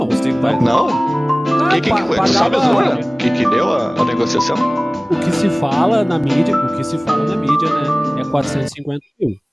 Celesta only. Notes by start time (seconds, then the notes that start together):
0.53 A5
0.74 C6
0.92 A#5
1.14 B5
1.29 C6
1.51 D6
1.69 F6
3.45 D6
3.99 C6
4.38 B5
4.61 C6
4.77 B5
6.53 E6
7.09 D#6
7.49 D6
7.71 D#6
7.88 D6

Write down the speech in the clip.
não consigo Tá mais. Não? Cara, Que, que, que, tu sabe pagava- números? que, que deu a, a negociação? O que se fala na mídia, o que se fala na mídia, né? É 450 mil.